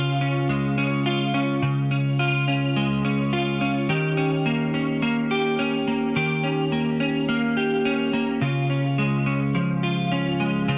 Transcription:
Already playing: C#3 C#4 F4
0.21 C#4
0.49 G#3
0.78 C#4
1.06 F4
1.34 C#4
1.62 C#3
1.91 C#4
2.19 F4
2.48 C#4
2.76 G#3
3.05 C#4
3.33 F4
3.61 C#4
3.89 D#3 G4
4.17 C#4
4.46 A#3
4.74 C#4
5.02 A#3
5.31 G4
5.59 C#4
5.88 A#3
6.16 D#3 G4
6.44 C#4
6.72 A#3
7.00 C#4
7.29 A#3
7.57 G4
7.85 C#4
8.13 A#3
8.41 C#3 F4
8.70 C#4
8.98 G#3
9.26 C#4
9.55 F3
9.83 F4
10.12 C#4
10.40 G#3
10.68 C#3 F4

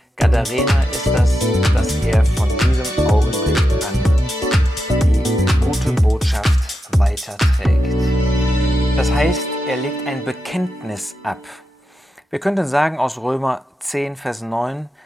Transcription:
0.20 B1 B3 D4 F#4 A4 C#5 D5 B5, kick, closed hi-hat, cabasa
0.34 B2, closed hi-hat
0.45 open hi-hat, cabasa
0.58 B3 D4 F#4 A4 C#5, muted fingered electric bass stroke, closed hi-hat, cabasa
0.69 F#2, kick, clap, closed hi-hat, cabasa
0.82 closed hi-hat
0.93 muted fingered electric bass stroke, open hi-hat, cabasa
1.06 B1 B3 D4 F#4 A4 D5, cabasa
1.17 kick, closed hi-hat, cabasa
1.30 closed hi-hat, cabasa
1.41 A2 B3 D4 F#4 A4 B4, open hi-hat, cabasa
1.54 F#2, cabasa
1.64 kick, clap, closed hi-hat, cabasa
1.77 B3 D4 F#4 A4 C#5, closed hi-hat, cabasa
1.89 D2 F#4 D5 C#6, open hi-hat, cabasa
2.02 A1, cabasa
2.12 D2 D4 E4 F#4 A4 C#5, kick, closed hi-hat, cabasa
2.26 A1, closed hi-hat
2.37 kick, open hi-hat, cabasa
2.49 D4 E4 F#4 A4 C#5, muted fingered electric bass stroke, closed hi-hat, cabasa
2.60 A1, kick, clap, closed hi-hat, cabasa
2.74 closed hi-hat
2.85 muted fingered electric bass stroke, open hi-hat, cabasa
2.97 D2 D4 E4 F#4 A4 D5, cabasa
3.09 kick, closed hi-hat, cabasa
3.22 B2, closed hi-hat, cabasa
3.33 D4 E4 F#4 A4 B4, open hi-hat, cabasa
3.46 D2, cabasa
3.56 kick, clap, closed hi-hat, cabasa
3.69 A1 D4 E4 F#4 A4 C#5, closed hi-hat, cabasa
3.81 A4 B5, open hi-hat, cabasa
3.94 B1, cabasa
4.04 B1 B3 D4 F#4 A4 C#5, kick, closed hi-hat, cabasa
4.18 B2, closed hi-hat
4.29 open hi-hat, cabasa
4.42 B3 D4 F#4 A4 C#5, muted fingered electric bass stroke, closed hi-hat, cabasa
4.52 F#2, kick, clap, closed hi-hat, cabasa
4.66 closed hi-hat
4.77 muted fingered electric bass stroke, open hi-hat, cabasa
4.89 B1 B3 D4 F#4 A4 D5, cabasa
5.01 kick, closed hi-hat, cabasa
5.14 closed hi-hat, cabasa
5.25 A2 B3 D4 F#4 A4 B4, open hi-hat, cabasa
5.38 F#2, cabasa
5.49 kick, clap, closed hi-hat, cabasa
5.61 B3 D4 F#4 A4 C#5, closed hi-hat, cabasa
5.73 B1, open hi-hat, cabasa
5.86 B2, cabasa
5.97 kick, closed hi-hat, cabasa
6.10 closed hi-hat
6.21 kick, open hi-hat, cabasa
6.34 closed hi-hat, cabasa
6.45 kick, clap, closed hi-hat, cabasa
6.58 closed hi-hat
6.69 open hi-hat, cabasa
6.82 cabasa
6.93 kick, closed hi-hat, cabasa
7.06 closed hi-hat, cabasa
7.17 open hi-hat, cabasa
7.30 cabasa
7.41 kick, clap, closed hi-hat, cabasa
7.54 closed hi-hat, cabasa
7.64 B1 B3 D4 F#4 A4 C#5 B5, kick

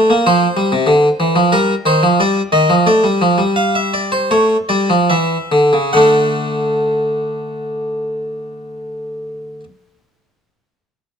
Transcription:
Already playing: A3 D5
0.10 A#3
0.27 F3 C5
0.57 G3
0.72 C3
0.87 D3
1.20 E3
1.36 F3
1.52 G3 A#4
1.86 D#3 C5
2.03 F3
2.20 G3 D5
2.52 D#3 D#5
2.70 F3
2.86 A3 D5
3.04 G3
3.22 F3
3.38 G3
3.56 F5
3.75 E5
3.94 D5
4.12 C5
4.31 A3 C#5
4.69 G3 D5
4.90 F3
5.10 E3 E5
5.52 D3
5.73 C#3
5.93 D3 A3 D4 F#5

